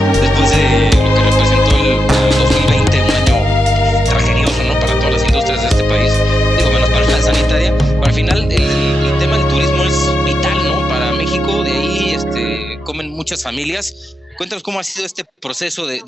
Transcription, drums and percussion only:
0.14 closed hi-hat soft
0.53 closed hi-hat medium
0.92 kick loud
0.92 closed hi-hat loud
1.32 closed hi-hat soft
1.70 kick medium
1.70 closed hi-hat medium
2.10 snare medium
2.10 clap medium
2.31 snare medium
2.50 snare medium
2.68 mid tom medium
2.87 floor tom loud
3.09 snare loud
3.26 kick medium
3.26 closed hi-hat medium
3.66 closed hi-hat soft
4.06 closed hi-hat soft
4.47 snare medium
4.47 closed hi-hat medium
4.87 closed hi-hat soft
5.28 kick medium
5.28 closed hi-hat soft
5.71 kick medium
5.71 closed hi-hat medium
6.14 closed hi-hat soft
6.60 closed hi-hat soft
7.08 snare soft
7.33 snare soft
7.80 mid tom medium
8.05 mid tom medium
8.31 floor tom medium
8.57 kick medium
8.57 crash medium

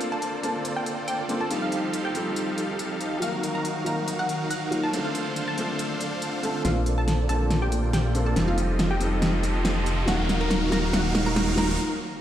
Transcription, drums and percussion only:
0.01 closed hi-hat medium
0.22 closed hi-hat medium
0.43 closed hi-hat medium
0.65 closed hi-hat medium
0.86 closed hi-hat medium
1.08 closed hi-hat medium
1.29 closed hi-hat soft
1.51 closed hi-hat medium
1.72 closed hi-hat medium
1.93 closed hi-hat medium
2.15 closed hi-hat medium
2.36 closed hi-hat medium
2.58 closed hi-hat medium
2.79 closed hi-hat medium
3.01 closed hi-hat medium
3.22 closed hi-hat medium
3.43 closed hi-hat medium
3.65 closed hi-hat medium
3.86 closed hi-hat medium
4.08 closed hi-hat medium
4.29 closed hi-hat medium
4.51 closed hi-hat medium
4.72 closed hi-hat medium
4.93 closed hi-hat medium
5.15 closed hi-hat medium
5.36 closed hi-hat medium
5.58 closed hi-hat medium
5.79 closed hi-hat medium
6.01 closed hi-hat medium
6.22 closed hi-hat medium
6.43 closed hi-hat medium
6.65 snare soft
6.65 closed hi-hat medium
6.86 closed hi-hat medium
7.08 snare medium
7.08 closed hi-hat medium
7.29 closed hi-hat medium
7.51 snare medium
7.51 closed hi-hat medium
7.72 closed hi-hat medium
7.93 snare medium
7.93 closed hi-hat medium
8.15 closed hi-hat medium
8.36 snare medium
8.36 closed hi-hat medium
8.58 closed hi-hat medium
8.79 snare medium
8.79 closed hi-hat medium
9.01 closed hi-hat medium
9.22 snare medium
9.22 closed hi-hat medium
9.43 closed hi-hat medium
9.65 snare medium
9.65 closed hi-hat medium
9.86 closed hi-hat medium
10.08 snare medium
10.08 closed hi-hat medium
10.29 snare medium
10.29 closed hi-hat medium
10.51 snare medium
10.51 closed hi-hat medium
10.72 snare medium
10.72 closed hi-hat medium
10.93 snare medium
10.93 closed hi-hat medium
11.15 snare medium
11.15 closed hi-hat medium
11.36 snare medium
11.36 closed hi-hat medium
11.58 snare medium
11.58 closed hi-hat medium

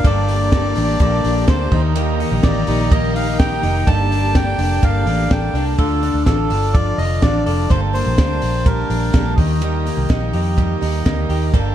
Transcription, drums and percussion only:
0.04 kick loud
0.04 hi-hat pedal medium
0.04 ride medium
0.29 open hi-hat medium
0.52 kick loud
0.52 snare loud
0.52 hi-hat pedal medium
0.52 ride medium
0.76 open hi-hat medium
1.00 kick loud
1.00 hi-hat pedal medium
1.00 ride medium
1.25 open hi-hat medium
1.48 kick loud
1.48 snare loud
1.48 hi-hat pedal medium
1.48 ride medium
1.71 kick loud
1.71 crash medium
1.95 hi-hat pedal medium
1.95 ride medium
2.20 open hi-hat medium
2.43 kick loud
2.43 snare loud
2.43 hi-hat pedal medium
2.43 ride medium
2.67 open hi-hat medium
2.92 kick loud
2.92 hi-hat pedal medium
2.92 ride medium
3.16 open hi-hat medium
3.39 kick loud
3.39 snare loud
3.39 hi-hat pedal medium
3.39 ride medium
3.63 open hi-hat medium
3.87 kick loud
3.87 hi-hat pedal medium
3.87 ride medium
4.12 open hi-hat medium
4.35 kick loud
4.35 snare loud
4.35 hi-hat pedal medium
4.35 ride medium
4.59 open hi-hat medium
4.83 kick loud
4.83 hi-hat pedal medium
4.83 ride medium
5.07 open hi-hat medium
5.31 kick loud
5.31 snare loud
5.31 hi-hat pedal medium
5.31 ride medium
5.55 open hi-hat medium
5.79 kick loud
5.79 ride medium
6.03 open hi-hat medium
6.26 kick loud
6.26 snare loud
6.26 hi-hat pedal medium
6.26 ride medium
6.50 open hi-hat medium
6.75 kick loud
6.75 hi-hat pedal medium
6.75 ride medium
6.99 open hi-hat medium
7.22 kick loud
7.22 snare loud
7.22 hi-hat pedal medium
7.22 ride medium
7.47 open hi-hat medium
7.70 kick loud
7.70 hi-hat pedal medium
7.70 ride medium
7.95 open hi-hat medium
8.18 kick loud
8.18 snare loud
8.18 hi-hat pedal medium
8.18 ride medium
8.42 open hi-hat medium
8.66 kick loud
8.66 hi-hat pedal medium
8.66 ride medium
8.90 open hi-hat medium
9.14 kick loud
9.14 snare loud
9.14 hi-hat pedal medium
9.14 ride medium
9.38 kick loud
9.38 open hi-hat medium
9.62 hi-hat pedal medium
9.62 ride medium
9.87 open hi-hat medium
10.10 kick loud
10.10 snare loud
10.10 ride medium
10.33 open hi-hat medium
10.58 kick loud
10.58 hi-hat pedal medium
10.58 ride medium
10.82 open hi-hat medium
11.06 kick loud
11.06 snare loud
11.06 hi-hat pedal medium
11.06 ride medium
11.30 open hi-hat medium
11.54 kick loud
11.54 hi-hat pedal medium
11.54 ride medium

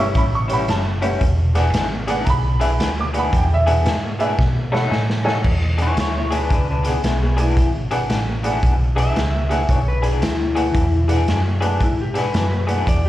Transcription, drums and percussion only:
0.15 kick loud
0.15 snare soft
0.15 closed hi-hat medium
0.49 closed hi-hat medium
0.68 snare loud
0.68 closed hi-hat medium
1.02 closed hi-hat medium
1.21 kick loud
1.21 closed hi-hat medium
1.55 snare soft
1.55 closed hi-hat medium
1.74 snare loud
1.74 closed hi-hat medium
2.08 snare soft
2.08 closed hi-hat medium
2.26 kick loud
2.26 snare soft
2.26 closed hi-hat medium
2.61 closed hi-hat medium
2.80 snare loud
2.80 closed hi-hat medium
3.14 closed hi-hat medium
3.33 kick loud
3.33 snare soft
3.33 closed hi-hat medium
3.67 closed hi-hat medium
3.86 snare loud
3.86 closed hi-hat medium
4.20 closed hi-hat medium
4.39 kick loud
4.39 snare medium
4.75 snare medium
4.92 snare medium
5.10 snare medium
5.27 snare medium
5.44 kick medium
5.44 crash medium
5.78 closed hi-hat medium
5.97 snare loud
5.97 closed hi-hat medium
6.32 snare soft
6.32 closed hi-hat medium
6.50 kick loud
6.50 closed hi-hat medium
6.85 closed hi-hat medium
7.04 snare medium
7.04 closed hi-hat medium
7.38 closed hi-hat medium
7.57 kick loud
7.57 closed hi-hat medium
7.91 closed hi-hat medium
8.10 snare loud
8.10 closed hi-hat medium
8.44 closed hi-hat medium
8.63 kick loud
8.63 closed hi-hat medium
8.98 closed hi-hat medium
9.16 snare loud
9.16 closed hi-hat medium
9.51 closed hi-hat medium
9.69 kick loud
9.69 closed hi-hat medium
10.03 closed hi-hat medium
10.22 snare loud
10.22 closed hi-hat medium
10.56 closed hi-hat medium
10.75 kick loud
10.75 closed hi-hat medium
11.09 closed hi-hat medium
11.28 snare loud
11.28 closed hi-hat medium
11.62 closed hi-hat medium
11.80 kick loud
11.80 closed hi-hat medium
12.15 snare soft
12.15 closed hi-hat medium
12.34 snare loud
12.34 closed hi-hat medium
12.69 closed hi-hat medium
12.87 kick loud
12.87 closed hi-hat medium

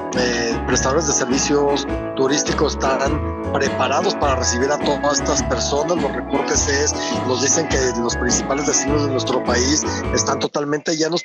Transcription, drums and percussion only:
0.14 snare loud
0.14 closed hi-hat medium
0.52 closed hi-hat medium
0.72 kick loud
0.72 closed hi-hat medium
1.11 closed hi-hat medium
1.31 snare medium
1.31 closed hi-hat medium
1.69 snare soft
1.69 closed hi-hat soft
1.89 kick medium
1.89 closed hi-hat medium
2.28 closed hi-hat medium
2.48 snare loud
2.48 closed hi-hat medium
2.85 closed hi-hat medium
3.06 kick loud
3.06 closed hi-hat medium
3.43 closed hi-hat medium
3.64 snare medium
3.64 closed hi-hat medium
4.02 closed hi-hat medium
4.22 kick medium
4.22 closed hi-hat medium
4.61 closed hi-hat medium
4.81 snare loud
4.81 closed hi-hat medium
5.19 closed hi-hat medium
5.39 kick medium
5.39 closed hi-hat medium
5.77 closed hi-hat medium
5.96 snare medium
5.96 closed hi-hat medium
6.34 closed hi-hat medium
6.55 kick loud
6.55 closed hi-hat medium
6.92 closed hi-hat medium
7.12 snare loud
7.12 closed hi-hat medium
7.51 closed hi-hat medium
7.71 kick loud
7.71 closed hi-hat medium
8.08 closed hi-hat medium
8.29 kick medium
8.29 snare medium
8.29 closed hi-hat medium
8.67 snare soft
8.67 closed hi-hat medium
8.87 kick medium
8.87 closed hi-hat medium
9.25 closed hi-hat medium
9.46 snare loud
9.46 closed hi-hat medium
9.83 closed hi-hat soft
10.04 kick loud
10.04 closed hi-hat medium
10.42 closed hi-hat medium

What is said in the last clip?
eh, prestadores de servicios turísticos están preparados para recibir a todas estas personas. Los reportes es, nos dicen que los principales destinos de nuestro país están totalmente llenos,